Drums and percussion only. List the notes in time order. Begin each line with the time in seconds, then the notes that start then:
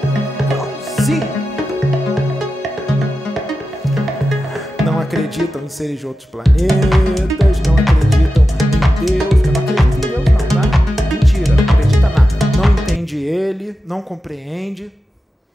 0.03 mid tom, percussion blips
0.16 percussion blips, claves
0.39 mid tom, percussion blips
0.50 percussion blips
0.63 percussion blips
0.87 percussion blips
0.98 mid tom, percussion blips, claves
1.22 percussion blips
1.58 percussion blips
1.82 mid tom, percussion blips, claves
1.93 percussion blips
2.17 mid tom, percussion blips
2.30 percussion blips
2.41 percussion blips
2.65 percussion blips, claves
2.78 percussion blips
2.88 mid tom
3.01 percussion blips
3.36 percussion blips
3.49 claves
3.60 percussion blips
3.73 percussion blips
3.84 mid tom
3.97 percussion blips
4.08 percussion blips
4.21 mid tom, percussion blips
4.32 claves
4.44 percussion blips
4.55 percussion blips
4.79 mid tom, percussion blips
5.16 percussion blips, claves
5.40 percussion blips
6.46 kick, percussion blips
6.58 closed hi-hat, shaker
6.69 closed hi-hat, mid tom, percussion blips
6.82 closed hi-hat, percussion blips
6.93 kick, clap, claves
7.06 percussion blips
7.17 closed hi-hat, shaker
7.41 kick, percussion blips
7.54 shaker
7.65 closed hi-hat, mid tom, percussion blips
7.78 percussion blips, claves
7.88 kick, clap
8.01 mid tom, percussion blips, shaker
8.12 closed hi-hat, percussion blips
8.25 percussion blips
8.36 kick
8.49 closed hi-hat, percussion blips, shaker
8.60 closed hi-hat, mid tom, percussion blips, claves
8.73 closed hi-hat
8.84 kick, clap, percussion blips
9.08 closed hi-hat, shaker
9.20 percussion blips
9.31 kick
9.44 mid tom, percussion blips, claves, shaker
9.55 closed hi-hat, percussion blips, shaker
9.79 kick, clap, mid tom, percussion blips
9.92 percussion blips, shaker
10.03 closed hi-hat, percussion blips
10.27 kick, percussion blips, claves
10.39 closed hi-hat, percussion blips, shaker
10.50 closed hi-hat, mid tom
10.63 closed hi-hat, percussion blips
10.74 kick, clap
10.98 closed hi-hat, percussion blips, shaker
11.11 claves
11.22 kick, percussion blips
11.35 percussion blips, shaker
11.46 closed hi-hat, mid tom
11.58 percussion blips
11.69 kick, clap, percussion blips
11.82 mid tom, percussion blips, shaker
11.93 closed hi-hat, claves
12.06 percussion blips
12.17 kick, percussion blips
12.30 closed hi-hat, shaker
12.41 closed hi-hat, mid tom, percussion blips
12.54 closed hi-hat
12.65 kick, clap
12.77 percussion blips, claves
12.88 closed hi-hat, shaker